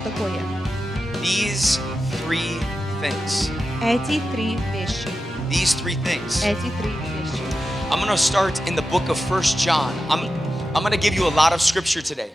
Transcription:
Already playing: C2 C3
0.14 F#2 F#3, snare, open hi-hat
0.64 G2 G3, kick, open hi-hat
0.95 A#2 A#3, kick
1.14 snare, open hi-hat
1.44 C2 C3
1.64 C2 C3, kick, open hi-hat
1.94 C2 C3
2.11 A#1 A#2, snare, open hi-hat
2.61 G2 G3, kick, open hi-hat
3.10 snare, open hi-hat
3.41 D#2 D#3, kick
3.59 C2 C3, kick, open hi-hat
4.08 F#2 F#3, snare, open hi-hat
4.58 G2 G3, kick, open hi-hat
4.88 A#2 A#3, kick
5.06 snare, open hi-hat
5.37 C2 C3
5.55 C2 C3, kick, open hi-hat
5.84 C2 C3
6.03 A#1 A#2, snare, open hi-hat
6.35 F2 F3, kick
6.54 open hi-hat
6.84 C2 C3, kick
7.01 D#2 D#3, snare
7.31 C2 C3, snare
7.43 snare
7.48 C3 G3 C4, kick
7.52 C2 E4, crash
7.82 kick, crash
7.92 crash
8.00 kick, crash
8.16 crash
8.30 kick, crash
8.41 crash
8.49 kick, crash
8.64 crash
8.79 kick, crash
8.89 crash
8.98 kick, crash
9.14 crash
9.28 kick, crash
9.37 crash
9.46 kick, crash
9.62 crash
9.78 snare
9.87 snare
9.96 high tom
10.11 high tom
10.26 high tom
10.35 mid tom
10.45 mid tom
10.60 mid tom
10.75 mid tom
10.84 mid tom
10.94 floor tom
11.09 floor tom
11.17 C2 C3 G3 C4, kick, snare, crash
11.21 E4

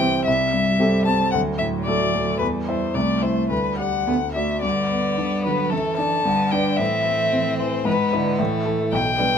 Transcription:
Already playing: C2 G2 E3 E4 G4 G5
0.00 C4
0.25 C2 G3 E5
0.54 G2
0.79 C4 G4 A4
1.05 C4 A5
1.31 D2 F#3 F#5
1.58 A2 E5
1.86 A3 F#4 A4 D5
2.14 A3
2.39 E2 G3 B4
2.67 E4 C5 E5
2.94 C2 A3 D5
3.22 E4 C5 E5
3.49 D2 G3 B4
3.78 G4 D5 F#5
4.07 D2 B3
4.34 A3 F#4 D5 E5
4.62 G2 D3 B3 D5
4.90 B3
5.18 G3 D4
5.44 D3 F#3 B4
5.70 F#2 E3 A3 A4
5.98 D4 D5 A5
6.25 G2 D3 B3
6.51 D4 B4 G5
6.77 A2 E3 C4 E5
7.06 A3
7.32 C4
7.58 E3 C5
7.85 G#2 E3 B3 B4
8.13 D3 E4 B4
8.39 A2 E3 A3
8.65 E4 A4
8.93 B1 G5
9.18 G3 B3 D4

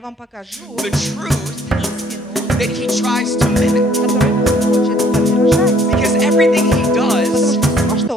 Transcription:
0.52 G#3 B3 E4 B4, shaker
0.78 high bongo, shaker
0.93 high bongo, high conga, shaker
1.05 shaker
1.30 high bongo, high conga, shaker
1.46 shaker
1.58 shaker
1.71 low conga
1.84 high bongo, shaker
1.99 shaker
2.10 shaker
2.36 high bongo, shaker
2.50 high conga, low conga, shaker
2.63 shaker
2.89 high bongo, shaker
3.04 shaker
3.16 shaker
3.41 high bongo, high conga, shaker
3.56 low conga, shaker
3.68 shaker
3.95 shaker
4.09 high bongo, shaker
4.21 high conga, shaker
4.46 low conga, shaker
4.62 shaker
4.73 shaker
4.99 high bongo, shaker
5.14 high bongo, high conga, shaker
5.26 shaker
5.52 high bongo, high conga, shaker
5.67 shaker
5.79 shaker
5.93 low conga
6.05 high bongo, shaker
6.20 shaker
6.31 shaker
6.57 high bongo, shaker
6.72 high conga, low conga, shaker
6.84 shaker
7.10 high bongo, shaker
7.25 shaker
7.37 shaker
7.62 high bongo, high conga, shaker
7.77 low conga, shaker
7.89 shaker

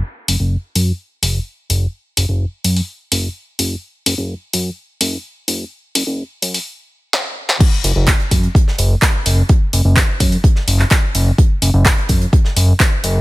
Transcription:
0.28 F#1, open hi-hat
0.40 F#1
0.75 F#2, open hi-hat
1.22 F#1, open hi-hat
1.70 F#1, open hi-hat
2.17 F#1, open hi-hat
2.29 F#1
2.64 F#2, open hi-hat
2.77 open hi-hat
3.12 F#1, open hi-hat
3.59 F#1, open hi-hat
4.06 F#1, open hi-hat
4.18 F#1
4.53 F#2, open hi-hat
5.01 F#1, open hi-hat
5.48 F#1, open hi-hat
5.95 F#1, open hi-hat
6.07 F#1
6.42 F#2, open hi-hat
6.54 open hi-hat
7.13 snare
7.49 snare
7.60 kick, closed hi-hat, crash
7.84 F#1, closed hi-hat, open hi-hat
7.96 F#1
8.08 kick, snare, clap, closed hi-hat
8.20 closed hi-hat
8.31 F#2, kick, closed hi-hat, open hi-hat
8.43 closed hi-hat
8.55 kick, closed hi-hat
8.68 snare
8.78 F#1, closed hi-hat, open hi-hat
9.02 kick, snare, clap, closed hi-hat
9.26 F#1, closed hi-hat, open hi-hat
9.49 kick, closed hi-hat
9.73 F#1, closed hi-hat, open hi-hat
9.85 F#1
9.96 kick, snare, clap, closed hi-hat
10.20 F#2, kick, closed hi-hat, open hi-hat
10.32 closed hi-hat, open hi-hat
10.44 kick, closed hi-hat
10.56 snare
10.68 F#1, closed hi-hat, open hi-hat
10.79 clap
10.91 kick, snare, clap, closed hi-hat
11.15 F#1, closed hi-hat, open hi-hat
11.38 kick, closed hi-hat
11.62 F#1, closed hi-hat, open hi-hat
11.74 F#1
11.85 kick, snare, clap, closed hi-hat
11.98 closed hi-hat
12.09 F#2, kick, closed hi-hat, open hi-hat
12.21 closed hi-hat
12.33 kick, closed hi-hat
12.45 snare
12.56 F#1, closed hi-hat, open hi-hat
12.80 kick, snare, clap, closed hi-hat
13.04 F#1, closed hi-hat, open hi-hat

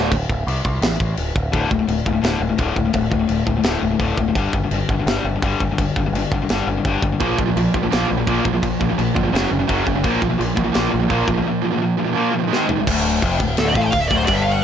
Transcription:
Already playing: D2 A2 D3
0.11 D1, kick, china
0.30 D1, kick
0.47 C2, china
0.65 C2, kick
0.82 A1, snare, china
1.00 A1, kick
1.17 D1, china
1.35 D1, kick
1.52 D1 D2 A2 D3, kick, china
1.70 D1 D2 A2, kick
1.79 D2 A2
1.87 D1 D2 A2, china
2.06 D1 D2 A2, kick
2.13 D2 A2
2.22 D1 D2 A2 D3, snare, china
2.39 D1 D2 A2
2.49 D2 A2
2.58 D1 D2 A2 D3, kick, china
2.76 D1 D2 A2, kick
2.85 D2 A2
2.93 D1 D2 A2, kick, china
3.10 D1 D2 A2, kick
3.19 D2 A2
3.28 D1 D2 A2, china
3.46 D1 D2 A2, kick
3.57 D2 A2
3.63 D1 D2 A2 D3, snare, china
3.82 D1 D2 A2
3.91 D2 A2
3.99 D1 D2 A2 D3, kick, china
4.17 D1 D2 A2, kick
4.28 D2 A2
4.35 G1 G2 D3 G3, kick, china
4.53 G1 G2 D3, kick
4.64 G2 D3
4.71 G1 G2 D3, china
4.89 G1 G2 D3, kick
4.99 G2 D3
5.06 G1 G2 D3 G3, snare, china
5.25 G1 G2 D3
5.36 G2 D3
5.42 G1 G2 D3 G3, kick, china
5.60 G1 G2 D3, kick
5.71 G2 D3
5.78 G1 G2 D3, kick, china
5.96 G1 G2 D3, kick
6.06 G2 D3
6.13 G1 G2 D3, china
6.32 G1 G2 D3, kick
6.42 G2 D3
6.49 G1 G2 D3 G3, snare, china
6.67 G1 G2 D3
6.77 G2 D3
6.85 G1 G2 D3 G3, kick, china
7.02 G1 G2 D3, kick
7.12 G2 D3
7.20 A#1 A#2 F3 A#3, kick, china
7.39 A#1 A#2 F3, kick
7.48 A#2 F3
7.56 A#1 A#2 F3, china
7.74 A#1 A#2 F3, kick
7.83 A#2 F3
7.92 A#1 A#2 F3 A#3, snare, china
8.10 A#1 A#2 F3
8.18 A#2 F3
8.27 A#1 A#2 F3 A#3, kick, china
8.45 A#1 A#2 F3, kick
8.54 A#2 F3
8.63 A#1 A#2 F3, kick, china
8.80 A#1 A#2 F3, kick
8.90 A#2 F3
8.98 A#1 A#2 F3, china
9.15 G1 A#2 F3, kick
9.25 A#2 F3
9.32 F#1 F#2 C#3 F#3, china
9.36 snare
9.51 F#1 F#2 C#3
9.59 F#2 C#3
9.68 F#1 F#2 C#3 F#3, kick, china
9.85 F#1 F#2 C#3, kick
9.95 F#2 C#3
10.04 A#1 A#2 F3 A#3, kick, china
10.21 A#1 A#2 F3, kick
10.30 A#2 F3
10.38 A#1 A#2 F3, china
10.55 A#1 A#2 F3, kick
10.64 A#2 F3
10.74 A#1 A#2 F3 A#3, snare, china
10.93 A#1 A#2 F3
11.03 A#2 F3
11.10 A#1 A#2 F3 A#3, kick, china
11.28 A#1 A#2 F3, kick
11.37 A#2 F3
11.42 A#2 F3
11.47 A#2 F3
11.64 A#2 F3
11.73 A#2 F3
11.82 A#2 F3
11.99 A#2 F3
12.07 A#2 F3
12.16 A#2 F3 A#3
12.34 A#2 F3
12.39 A#2 F3
12.44 G#2 A#2 F3
12.48 D#3 G#3
12.52 G#2 D#3 G#3, snare
12.66 G#2 D#3, floor tom
12.71 G#2 D#3
12.76 D#3
12.80 G#2 D#3
12.87 D1 D2, kick, crash
13.22 F1 F2, kick, crash
13.40 D1 D2, kick
13.57 D1 D2 A4, snare, crash
13.67 D5
13.75 A1 A2 F5, kick
13.81 A5
13.86 G5
13.91 D1 D2 F5, kick, crash
14.00 E5
14.08 D1 D2 D5, kick
14.17 C5
14.25 G1 G2 D5, kick, crash
14.34 E5
14.43 F5
14.52 F#5

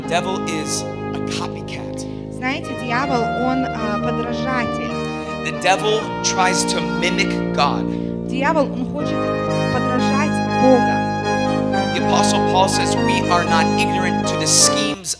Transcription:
0.02 G#1 G#2 C3 C4 G#4
2.64 D#3 D#5
3.02 D#2 F3 G3 A#3 F5
3.76 D#3 G3 A#3 D#5
4.01 D#3 D#5
4.25 D3 D5
4.89 D#3 D#5
5.25 D#3 G3 A#3 D#5
5.52 D3 D5
5.63 C4
5.76 D#3 D#5
6.00 A#1 A#2 F3 D4 A#4
8.25 F3
8.99 G#1 D#3 G#3 C4 D#5
9.47 D#3 D#5
9.98 G#3 G#5
10.46 G#3 C4 G#5
11.22 G#3 C4 G#5
11.46 D#3 D#5
11.72 G3 G5
11.97 G#1 G#3 C4 G#5
12.70 G#3 C4 G#5
12.96 A#3 A#5
13.22 D#3 D#5
13.47 G#3 C4 G#5
14.23 D#3 G#3 C4 D#5
14.60 D3 D5

